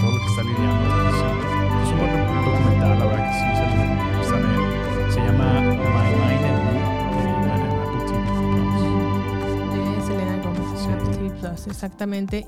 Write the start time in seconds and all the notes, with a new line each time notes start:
Already playing: D6
0.09 G2
0.23 G2 C6
0.39 G2
0.52 G1 G2 B3 G4 B4 E5 B5
0.83 D4 B4 D5 D6
1.11 B3 G4 B4 C6
1.40 G1 G2 D4 B4 D5 B5
1.70 B3 G4 B4 A5
1.99 D4 B4 D5 G5
2.26 G1 G2 E4 G4 C5 G5 C6
2.56 C4 E4 E5
2.84 E4 G4 G5
3.13 G1 G2 C4 E4 E5 G5
3.42 E4 G4 G5
3.70 C4 E4 E5
3.98 G1 G2 D4 G4 B4 D5 B5
4.28 B3 B4 D5 D6
4.57 D4 G4 B4 C6
4.87 G1 G2 B3 B4 D5 B5
5.17 D4 G4 B4 A5
5.47 B3 B4 D5 G5
5.78 G1 G2 D4 F#4 C5 E5 C6
6.10 C4 A4 D5
6.42 D4 F#4 C5 A5
6.74 G1 G2 C4 A4 D5 A5
7.09 D4 F#4 C5
7.44 C4 A4 D5
7.78 G1 G2 D4 G4 D5 B5